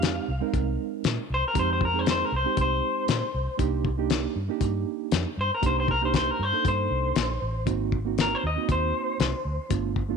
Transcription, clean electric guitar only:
Already playing: F5
1.34 C5
1.48 A#4
1.59 C5
1.73 C5
1.85 A#4
1.99 C5
2.11 C5
2.25 A#4
2.36 C5
2.61 C5
5.41 C5
5.55 A#4
5.66 C5
5.80 C5
5.91 A#4
6.05 C5
6.16 C5
6.31 A#4
6.43 C5
6.68 C5
8.21 A#4
8.35 C5
8.47 D#5
8.72 C5

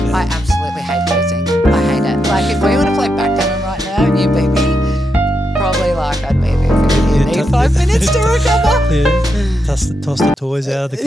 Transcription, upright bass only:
Already playing: A#1
0.48 F2
1.65 D2
2.81 G1
3.78 muted upright bass stroke
3.98 C2
5.14 G1
6.30 F1
7.28 muted upright bass stroke
7.47 C2
8.05 C2
8.64 A#1
9.81 G1

